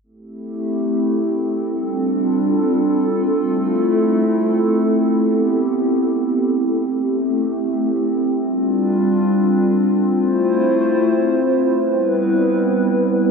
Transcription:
0.03 1.68 A3 medium
0.03 3.33 C4 medium
0.03 1.68 E4 medium
0.03 1.68 G4 medium
0.03 9.99 A4 medium
1.70 3.35 G3 medium
1.70 3.35 D4 medium
1.70 5.00 F4 medium
3.37 5.02 A3 medium
3.37 11.66 C4 medium
3.37 8.33 E4 medium
5.03 6.68 B3 medium
5.03 6.68 G4 medium
6.70 8.35 A3 medium
6.70 8.35 G4 medium
8.37 10.02 G3 medium
8.37 10.02 D4 medium
8.37 10.02 F4 medium
10.03 11.69 A3 medium
10.03 11.69 E4 medium
10.03 11.69 F4 medium
10.03 11.69 C5 medium
11.70 13.31 G3 medium
11.70 13.31 B3 medium
11.70 13.31 C4 medium
11.70 13.31 E4 medium
11.70 13.31 B4 medium

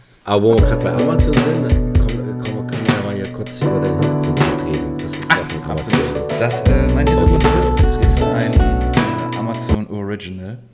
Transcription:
0.58 0.93 B2 medium
0.58 0.93 B3 medium
0.58 0.94 D4 medium
0.58 kick medium
0.58 closed hi-hat medium
0.62 0.95 A4 medium
0.62 0.95 C#5 medium
0.81 closed hi-hat soft
0.96 1.31 B2 medium
0.96 1.31 B3 medium
0.96 1.32 D4 medium
0.96 closed hi-hat medium
1.00 1.33 A4 medium
1.00 1.33 D5 medium
1.19 kick medium
1.19 closed hi-hat soft
1.33 2.73 B2 medium
1.33 2.73 B3 medium
1.33 2.74 D4 medium
1.33 snare medium
1.33 closed hi-hat medium
1.38 2.75 A4 medium
1.38 2.76 C#5 medium
1.38 clap medium
1.54 closed hi-hat soft
1.69 kick medium
1.69 closed hi-hat medium
1.95 kick medium
1.95 closed hi-hat soft
2.09 closed hi-hat medium
2.45 closed hi-hat medium
2.73 snare soft
2.73 closed hi-hat soft
2.85 snare loud
2.85 closed hi-hat medium
2.90 clap medium
3.10 closed hi-hat soft
3.24 closed hi-hat medium
3.46 closed hi-hat soft
3.61 3.97 D3 medium
3.61 3.97 B3 medium
3.61 3.98 E4 medium
3.61 closed hi-hat medium
3.66 3.99 F#4 medium
3.66 3.99 D5 medium
3.84 closed hi-hat soft
3.99 4.34 D3 medium
3.99 4.35 B3 medium
3.99 4.35 E4 medium
3.99 4.36 F#4 medium
3.99 closed hi-hat medium
4.04 4.37 D5 medium
4.24 closed hi-hat soft
4.37 5.76 D3 medium
4.37 5.77 B3 medium
4.37 5.77 E4 medium
4.37 snare loud
4.37 closed hi-hat medium
4.41 5.78 F#4 medium
4.41 5.79 C#5 medium
4.41 clap medium
4.59 closed hi-hat soft
4.74 closed hi-hat medium
4.99 closed hi-hat soft
5.13 closed hi-hat medium
5.50 closed hi-hat medium
5.77 closed hi-hat soft
5.90 6.13 F#4 medium
5.90 6.13 B4 medium
5.90 snare loud
5.90 closed hi-hat medium
5.94 clap medium
6.15 6.29 A4 soft
6.15 6.28 D5 medium
6.15 closed hi-hat soft
6.29 6.51 B4 medium
6.29 6.51 E5 medium
6.29 snare soft
6.29 closed hi-hat medium
6.51 6.69 C#5 soft
6.51 6.88 F#5 medium
6.51 closed hi-hat soft
6.65 7.16 B1 medium
6.65 8.04 B2 medium
6.65 8.05 B3 medium
6.65 8.06 D4 medium
6.65 8.06 A4 medium
6.65 kick loud
6.65 closed hi-hat medium
6.71 8.07 C#5 medium
6.89 closed hi-hat soft
7.07 7.41 A4 medium
7.07 closed hi-hat medium
7.26 7.89 B1 medium
7.26 kick medium
7.26 closed hi-hat soft
7.41 snare medium
7.41 closed hi-hat medium
7.45 7.83 A4 loud
7.45 clap medium
7.63 closed hi-hat soft
7.77 kick medium
7.77 closed hi-hat medium
7.83 8.21 F#4 medium
8.03 8.15 C#2 medium
8.03 kick medium
8.03 closed hi-hat soft
8.17 9.56 B2 medium
8.17 9.57 B3 medium
8.17 8.27 C#4 medium
8.17 closed hi-hat medium
8.21 9.58 A4 medium
8.21 8.31 A4 loud
8.21 9.59 E5 medium
8.26 9.61 D4 medium
8.41 closed hi-hat soft
8.53 8.87 B1 medium
8.53 kick medium
8.53 closed hi-hat medium
8.60 8.97 F#4 medium
8.81 closed hi-hat soft
8.93 snare loud
8.93 closed hi-hat medium
8.98 9.73 E4 medium
8.98 clap medium
9.18 closed hi-hat soft
9.32 closed hi-hat medium
9.54 closed hi-hat soft
9.69 9.75 D2 medium
9.69 9.75 D3 medium
9.69 9.75 A3 medium
9.69 9.75 E4 medium
9.69 closed hi-hat medium

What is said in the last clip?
Aber wo wir gerade bei Amazon sind, komm, komm, können wir ja mal hier kurz über dein Hintergrundbild reden. Das ist doch ein Amazon. Absolut. Das, äh, mein Hintergrundbild ist ein äh, Amazon Original.